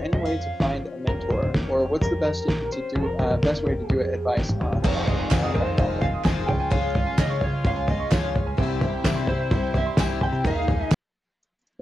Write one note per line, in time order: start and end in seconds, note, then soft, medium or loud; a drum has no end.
0.00 0.37 F2 medium
0.00 1.08 F3 medium
0.00 0.14 C#4 soft
0.00 0.60 F4 soft
0.00 0.14 C#5 medium
0.13 0.52 F2 medium
0.13 0.25 A#3 soft
0.13 0.81 F5 medium
0.13 kick medium
0.13 floor tom loud
0.25 0.84 C#4 soft
0.38 1.07 F2 medium
0.60 0.79 G#1 medium
0.60 1.05 F4 soft
0.60 kick medium
0.60 snare medium
0.86 1.09 C#4 soft
1.07 1.46 F1 medium
1.07 2.25 F2 medium
1.07 1.55 A#3 medium
1.07 1.32 C#4 medium
1.07 1.79 G4 medium
1.07 1.32 A#4 medium
1.07 kick medium
1.07 floor tom medium
1.30 2.02 C#4 medium
1.30 1.55 C5 medium
1.30 floor tom medium
1.43 floor tom medium
1.54 1.93 F1 medium
1.54 2.94 A#3 medium
1.54 2.02 C#5 medium
1.54 kick loud
1.54 snare medium
1.80 2.49 G4 medium
2.01 2.40 F2 medium
2.01 2.72 C#4 medium
2.01 2.24 A#4 medium
2.01 kick medium
2.01 floor tom medium
2.25 2.95 F2 medium
2.25 2.69 A#4 medium
2.48 2.68 A#1 medium
2.48 2.94 G4 medium
2.48 kick loud
2.48 snare loud
2.72 2.94 C#4 medium
2.72 2.95 C5 medium
2.95 3.34 F1 loud
2.95 4.12 F2 medium
2.95 3.88 A#4 medium
2.95 kick medium
2.95 floor tom medium
3.19 3.89 C#4 medium
3.19 floor tom medium
3.31 floor tom medium
3.42 3.81 F1 medium
3.42 4.81 A#3 medium
3.42 kick medium
3.42 snare loud
3.66 4.36 G4 soft
3.66 floor tom medium
3.88 4.28 F2 medium
3.88 4.60 C#4 medium
3.88 4.33 G#4 medium
3.88 kick loud
3.88 floor tom medium
4.13 6.71 F2 medium
4.37 4.58 G1 medium
4.37 4.81 G4 medium
4.37 kick loud
4.37 snare soft
4.49 high tom medium
4.60 4.81 F1 medium
4.60 4.81 C#4 medium
4.60 mid tom medium
4.73 floor tom medium
4.82 6.44 F1 medium
4.82 5.22 F1 loud
4.82 5.07 F2 medium
4.82 6.44 F2 medium
4.82 5.07 C3 loud
4.82 6.46 D#3 medium
4.82 5.08 D#3 medium
4.82 6.44 F3 medium
4.82 8.54 G#3 medium
4.82 5.07 G#3 loud
4.82 6.44 C4 medium
4.82 5.06 C4 loud
4.82 6.44 D#4 medium
4.82 8.54 F4 medium
4.82 5.06 F4 loud
4.82 6.45 G#4 medium
4.82 6.45 C5 medium
4.82 5.06 D#5 medium
4.82 kick loud
4.82 floor tom medium
4.82 crash medium
4.96 5.43 F5 medium
5.07 5.30 D#3 medium
5.07 5.30 G#3 medium
5.07 5.30 C4 medium
5.07 5.31 F4 medium
5.07 5.53 D#5 medium
5.07 floor tom loud
5.19 5.66 G#5 medium
5.30 5.54 F2 medium
5.30 5.79 F2 loud
5.30 5.54 C3 loud
5.30 5.54 D#3 loud
5.30 5.55 G#3 loud
5.30 5.53 C4 loud
5.30 5.52 F4 loud
5.30 kick loud
5.30 snare loud
5.30 clap loud
5.30 floor tom medium
5.30 tambourine loud
5.43 5.90 D#6 medium
5.53 5.76 D#3 soft
5.53 5.77 G#3 medium
5.53 5.78 C4 medium
5.53 5.77 F4 medium
5.53 6.03 C5 loud
5.53 5.76 D#5 medium
5.53 floor tom medium
5.66 6.13 F5 medium
5.77 6.16 F1 loud
5.77 6.01 D#3 medium
5.77 6.01 G#3 medium
5.77 6.01 C4 medium
5.77 6.00 F4 medium
5.77 5.99 D#5 medium
5.77 kick loud
5.77 floor tom medium
5.90 6.36 G#5 medium
6.01 6.24 D#3 soft
6.01 6.24 G#3 soft
6.01 6.25 C4 medium
6.01 6.25 F4 medium
6.01 6.23 D#5 medium
6.01 6.24 F5 loud
6.01 floor tom medium
6.13 6.48 D#6 medium
6.24 6.44 F1 medium
6.24 6.48 F2 medium
6.24 6.48 C3 loud
6.24 6.48 D#3 medium
6.24 6.48 G#3 loud
6.24 6.48 C4 loud
6.24 6.46 F4 medium
6.24 6.48 D#5 medium
6.24 6.46 G#5 loud
6.24 kick loud
6.24 snare loud
6.24 clap medium
6.24 floor tom medium
6.24 tambourine loud
6.36 6.48 F5 medium
6.47 8.31 C#2 medium
6.47 7.05 C#2 loud
6.47 8.56 C#3 medium
6.47 8.31 C#3 medium
6.47 8.08 F3 medium
6.47 8.08 G#3 medium
6.47 6.70 G#3 soft
6.47 8.08 C#4 medium
6.47 6.70 C#4 soft
6.47 6.71 F4 medium
6.47 8.09 G#4 medium
6.47 6.69 C#5 medium
6.47 8.09 C#5 medium
6.47 6.70 G5 loud
6.47 floor tom medium
6.60 7.05 G#5 medium
6.70 6.94 C#3 medium
6.70 6.94 F3 medium
6.70 6.95 G#3 loud
6.70 6.95 C#4 loud
6.70 6.93 F4 medium
6.70 6.93 C#5 medium
6.70 7.19 F5 loud
6.70 kick loud
6.70 floor tom medium
6.83 7.30 F5 medium
6.94 7.18 G#3 soft
6.94 7.18 C#4 medium
6.94 7.18 F4 medium
6.94 7.40 C#5 medium
6.94 floor tom loud
7.06 7.53 G#5 medium
7.18 7.66 C#3 loud
7.18 7.41 C#3 loud
7.18 7.42 F3 loud
7.18 7.42 G#3 medium
7.18 7.41 C#4 medium
7.18 7.40 F4 medium
7.18 7.40 D#5 loud
7.18 kick loud
7.18 snare loud
7.18 clap loud
7.18 floor tom medium
7.18 tambourine loud
7.30 7.76 C#6 medium
7.41 7.64 G#3 soft
7.41 7.65 C#4 soft
7.41 7.64 F4 medium
7.41 7.63 C#5 medium
7.41 7.67 C#5 loud
7.41 floor tom medium
7.53 8.00 F5 medium
7.65 8.03 C#2 loud
7.65 7.88 F3 medium
7.65 7.88 G#3 medium
7.65 7.88 C#4 medium
7.65 7.86 F4 medium
7.65 7.87 C#5 medium
7.65 7.90 F5 loud
7.65 kick loud
7.65 floor tom loud
7.76 8.23 G#5 medium
7.88 8.11 G#3 soft
7.88 8.12 C#4 medium
7.88 8.11 F4 medium
7.88 8.10 C#5 medium
7.88 8.13 D#5 medium
7.88 floor tom loud
7.99 8.46 C#6 medium
8.11 8.40 C#2 medium
8.11 8.34 C#3 loud
8.11 8.58 F3 medium
8.11 8.35 F3 medium
8.11 8.58 G#3 medium
8.11 8.35 G#3 medium
8.11 8.58 C#4 soft
8.11 8.34 C#4 medium
8.11 8.34 F4 loud
8.11 8.59 G#4 medium
8.11 8.33 C#5 medium
8.11 8.59 C#5 medium
8.11 8.45 C#5 medium
8.11 kick loud
8.11 snare loud
8.11 clap loud
8.11 floor tom medium
8.11 tambourine loud
8.23 8.58 F5 loud
8.35 8.58 G#3 soft
8.35 8.58 C#4 medium
8.35 8.58 F4 soft
8.35 8.58 C#5 medium
8.35 floor tom medium
8.46 8.56 C#2 loud
8.46 8.58 G#5 medium
8.57 10.41 C2 medium
8.57 8.96 C2 loud
8.57 8.81 C3 medium
8.57 10.41 C3 medium
8.57 10.44 C3 medium
8.57 10.41 G3 medium
8.57 8.81 G3 loud
8.57 10.44 G3 medium
8.57 10.41 C4 medium
8.57 8.81 C4 medium
8.57 8.82 E4 loud
8.57 10.41 E4 medium
8.57 10.44 E4 medium
8.57 8.80 G4 loud
8.57 8.80 C5 loud
8.57 10.42 C5 medium
8.57 10.42 E5 loud
8.57 kick loud
8.57 floor tom medium
8.70 9.16 E5 medium
8.81 9.04 C4 medium
8.81 9.05 E4 medium
8.81 9.05 G4 medium
8.81 9.27 C5 medium
8.81 floor tom loud
8.93 9.40 G5 medium
9.04 9.28 C3 loud
9.04 9.53 C3 loud
9.04 9.28 G3 loud
9.04 9.28 C4 loud
9.04 9.29 E4 loud
9.04 9.27 G4 loud
9.04 kick loud
9.04 snare loud
9.04 clap loud
9.04 floor tom medium
9.04 tambourine loud
9.16 9.63 C6 medium
9.27 9.51 C4 soft
9.27 9.52 E4 soft
9.27 9.51 G4 medium
9.27 9.49 C5 medium
9.27 9.77 C5 loud
9.27 floor tom medium
9.39 9.86 E5 medium
9.51 9.89 C2 loud
9.51 9.75 G3 medium
9.51 9.75 C4 medium
9.51 9.74 E4 medium
9.51 9.73 G4 medium
9.51 9.74 C5 medium
9.51 kick loud
9.51 floor tom loud
9.63 10.10 G5 medium
9.74 9.97 C4 soft
9.74 9.98 E4 medium
9.74 9.98 G4 medium
9.74 9.96 C5 medium
9.74 9.98 E5 loud
9.74 floor tom medium
9.86 10.33 C6 medium
9.97 10.26 C2 medium
9.97 10.21 C3 medium
9.97 10.22 G3 medium
9.97 10.22 C4 loud
9.97 10.22 E4 loud
9.97 10.20 G4 loud
9.97 10.20 C5 medium
9.97 10.23 G#5 loud
9.97 kick loud
9.97 snare loud
9.97 clap loud
9.97 floor tom medium
9.97 tambourine loud
10.09 10.44 E5 medium
10.21 10.45 C4 soft
10.21 10.46 E4 soft
10.21 10.45 G4 soft
10.21 10.45 C5 medium
10.21 10.46 G5 loud
10.21 floor tom medium
10.32 10.42 C3 loud
10.32 10.44 G5 medium
10.44 10.83 D#2 loud
10.44 10.95 D#2 medium
10.44 10.95 A#2 medium
10.44 10.68 D#3 medium
10.44 10.95 D#3 medium
10.44 10.95 G#3 medium
10.44 10.95 A#3 medium
10.44 10.68 A#3 medium
10.44 10.95 D#4 medium
10.44 10.69 D#4 medium
10.44 10.95 D#4 medium
10.44 10.67 G#4 medium
10.44 10.67 A#4 medium
10.44 10.95 A#4 medium
10.44 10.95 D#5 medium
10.44 10.94 F5 loud
10.44 kick medium
10.44 floor tom medium
10.56 10.95 D#5 medium
10.68 10.91 A#3 medium
10.68 10.91 D#4 soft
10.68 10.91 G#4 medium
10.68 10.95 A#4 medium
10.68 floor tom loud
10.80 10.95 G#5 medium
10.91 10.95 D#3 loud
10.91 10.95 D#3 medium
10.91 kick loud
10.91 snare loud
10.91 floor tom loud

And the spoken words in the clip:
any way to find a mentor, or what's the best to do uh, best way to do? Advice on that uh, that problem.